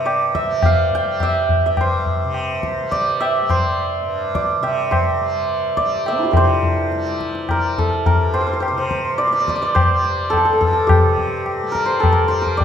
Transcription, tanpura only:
Already playing: G2 C3 G3
0.45 G3
1.04 G3
1.64 G2
2.24 C3
2.83 G3
3.42 G3
4.02 G2
4.61 C3
5.21 G3
5.79 G3
6.36 C3
6.94 G3
7.54 G3
8.12 G2
8.71 C3
9.30 G3
9.90 G3
10.47 G2
11.04 C3
11.63 G3
12.23 G3

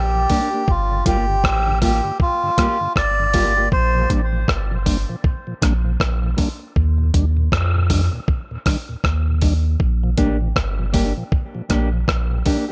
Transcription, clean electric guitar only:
0.30 A#3 D4 G4
0.53 A#3 D4 G4
1.07 A#3 F4 G4
1.68 muted clean electric guitar stroke
1.82 A#3 F4 G4
2.58 A#3 F4 G4
3.34 A#3 F4 G4
3.57 A#3 F4 G4
10.18 A#3 D4 G4
10.79 muted clean electric guitar stroke
10.93 A#3 D4 G4
11.69 A#3 D4 G4
12.46 A#3 D4 G4

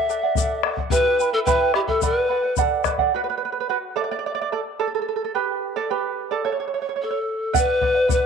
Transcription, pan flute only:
Already playing: E5
0.91 B4
1.33 A4
1.46 B4
1.75 G4
1.88 A4
2.05 B4
7.02 A4
7.58 B4
8.13 B4

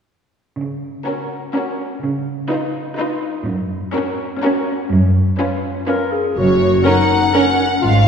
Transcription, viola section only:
1.07 C#4
1.54 C#4
2.50 D#4
2.97 D#4
3.94 C#4
4.42 C#4
5.39 C#4
5.88 C#4
6.85 C#4 A#4
7.34 C#4 A#4

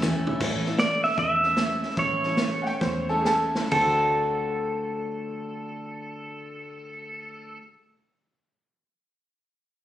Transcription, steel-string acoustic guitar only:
0.03 A2 E3 A3 C#4 E4 A4
0.42 A2 E3 A3 C#4 E4 A4
0.67 A3 C#4 E4 A4
0.79 A3 C#4 E4 A4
1.44 A3 C#4 E4 A4
1.57 A3 C#4 E4 A4
1.84 A3 C#4 E4 A4
1.97 A2 E3 A3 C#4 E4 A4
2.25 A3 C#4 E4 A4
2.38 A3 C#4 E4 A4
3.09 A3 C#4 E4 A4
3.26 A3 C#4 E4 A4
3.56 A3 C#4 E4 A4
3.67 D3
3.73 A3 D4
3.80 F#4 A4

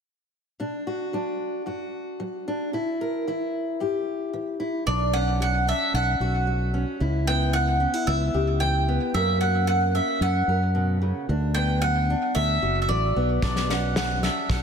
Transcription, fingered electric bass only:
4.87 B1
5.94 B1
6.20 B1
7.01 C#2
8.07 C#2
8.34 C#2
9.14 F#2
10.21 F#2
10.48 F#2
11.29 D2
12.36 D2
12.62 F#1
12.89 A1
13.16 B1
13.43 B1
14.50 B1

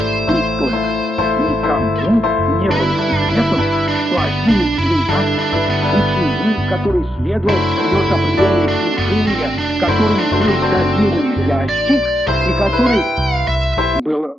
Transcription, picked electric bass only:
0.00 G#1
0.28 A1
1.18 A1
1.48 A1
1.78 G1
2.08 A1
2.38 F#1
2.68 G1
3.12 G1
3.28 G1
3.58 G1
4.18 G1
4.48 B1
4.78 F#1
5.09 G1
5.53 G1
5.68 G1
5.98 G1
6.58 G1
6.88 B1
7.18 F1
7.47 F#1
7.93 F#1
8.08 F#1
8.39 F#1
8.99 F#1
9.28 A1
9.57 F1
9.87 F#1
10.32 F#1
10.46 F#1
10.77 F#1
11.36 F#1
11.67 A1
11.97 B1
12.27 C2
13.18 C2
13.47 C2
13.77 B1

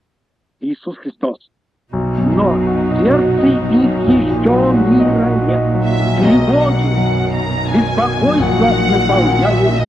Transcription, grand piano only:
1.93 B1
2.18 F#2
2.43 F#3
2.67 F#4
2.91 D#5
3.15 F#4
3.38 D#5
3.62 F#3
3.85 F#2
4.07 A#1
4.30 A#2
4.53 F#3
4.76 F#4
5.00 D#5
5.24 F#4
5.49 D#5
5.74 F#3
6.00 A#2
6.25 B1
6.97 F#2
8.40 A#1
9.09 A#2

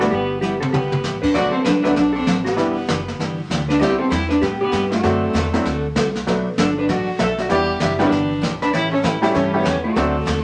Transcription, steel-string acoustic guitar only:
0.12 G3 B3 E4 G4
0.42 G3 B3 E4 G4
0.73 G3 B3 E4 G4
1.04 G3 B3 E4 G4
1.34 B2 F#3 A3 D4 F#4
1.65 B2 F#3 A3 D4 F#4
1.96 B2 F#3 A3 D4 F#4
2.27 B2 F#3 A3 D4 F#4
2.57 E3 B3 D4 G4
2.88 E3 B3 D4 G4
3.20 E3 B3 D4 G4
3.50 E3 B3 D4 G4
3.80 C3 G3 B3 E4 G4
4.10 C3 G3 B3 E4 G4
4.41 C3 G3 B3 E4 G4
4.71 C3 G3 B3 E4 G4
5.03 D3 A3 C4 F#4 A4
5.33 D3 A3 C4 F#4 A4
5.65 D3 A3 C4 F#4 A4
5.96 D3 A3 C4 F#4 A4
6.27 B2 F#3 A3 D4 F#4
6.58 B2 F#3 A3 D4 F#4
6.89 B2 F#3 A3 D4 F#4
7.19 B2 F#3 A3 D4 F#4
7.50 E3 B3 D4 G4
7.80 E3 B3 D4 G4
8.11 E3 B3 D4 G4
8.41 E3 B3 D4 G4
8.73 C#3 E3 A3 C#4 G4
9.03 C#3 E3 A3 C#4 G4
9.34 C#3 E3 A3 C#4 G4
9.65 C#3 E3 A3 C#4 G4
9.95 D3 A3 C4 F#4 A4
10.26 D3 A3 C4 F#4 A4

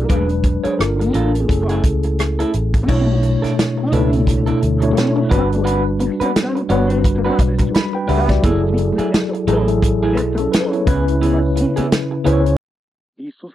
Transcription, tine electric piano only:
Already playing: F#3 B3 D4 E4 F#4 A4 D5
0.09 F#3 G#3 D4 B4
0.72 C5
0.77 A#3 D4 F4 A4 A#4
1.40 G#4
1.48 A3 C#4 E4 G#4 A4
2.87 B2 A3 D4 E4 C#5
3.92 B2 A3 D4 E4 A4
4.81 B2 A3 D4 E4 C#5
5.30 G3 D4 F#4 B4
6.69 G3 D4 F#4 B4
7.75 B5
7.95 B4 G5
8.10 G4 E5
8.29 F#4 D5
8.43 F#3 E4 G#4 A4
9.47 F#3 E4 G#4 A4
10.38 C#4 A4
10.52 B4
10.72 E4 C#5
10.86 C#3 C#4 E4 B4
12.24 C#3 C#4 E4 C5
12.33 C#5

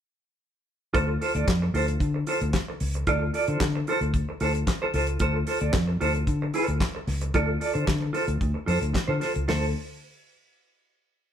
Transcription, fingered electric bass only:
0.94 D2
1.35 D2
1.48 F2
1.74 D2
2.00 D3
2.42 D2
2.81 C#2
3.07 D2
3.48 D3
3.60 D3
4.01 D2
4.41 D2
4.94 C#2
5.20 D2
5.62 D2
5.74 F2
6.01 D2
6.28 D3
6.68 D2
7.07 C#2
7.34 D2
7.75 D3
7.88 D3
8.28 D2
8.41 D2
8.67 F2
8.82 D2
9.08 D3
9.36 C#2
9.49 D2

